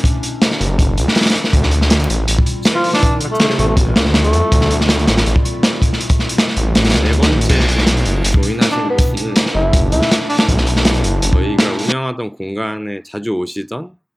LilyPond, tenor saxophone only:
\new Staff \with { instrumentName = "Tenor saxophone" } { \time 4/4 \key b \minor \tempo 4 = 161 r1 | r2. r16 f'8 d'16~ | d'16 r8 a8 r16 a16 a16 r4 r16 a8.~ | a8. r2. r16 |
r1 | r2. r16 d'8 b16~ | b16 r4 r16 e'8. r16 e'8 r8 d'16 d'16 | r1 | }